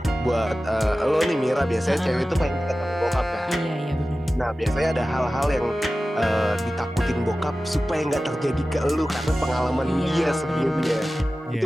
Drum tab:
CC |------------|------------|------------|------------|
HH |x---x-x---x-|x---x-x---x-|x---x-x---x-|x---x-x---x-|
CP |------x-----|------x-----|------x-----|------------|
SD |------------|------------|------------|-----------o|
BD |o---o-------|o---o-----o-|o---o-------|o---o-------|

CC |x-----------|
HH |------------|
CP |------------|
SD |--------oo--|
BD |o---------o-|